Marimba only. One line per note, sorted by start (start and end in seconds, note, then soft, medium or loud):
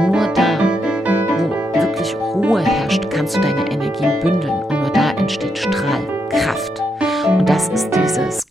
0.00 0.20 G5 medium
0.37 0.66 G5 medium
0.82 1.12 B4 medium
1.28 1.58 B5 medium
1.74 2.04 E5 medium
2.20 2.50 G5 medium
2.65 2.95 G5 medium
3.12 3.41 B4 medium
3.57 3.87 B5 medium
4.03 4.33 E5 medium
4.48 4.78 G5 medium
4.94 5.24 G5 medium
5.40 5.70 B4 medium
5.87 6.16 B5 medium
6.32 6.62 E5 medium
6.79 7.08 G5 medium
7.24 7.53 E5 medium
7.70 7.99 B4 medium
8.16 8.40 F#5 medium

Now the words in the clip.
nur da, wo wirklich Ruhe herrscht, kannst du deine Energien bündeln und nur da entsteht Strahlkraft. Und das ist dieses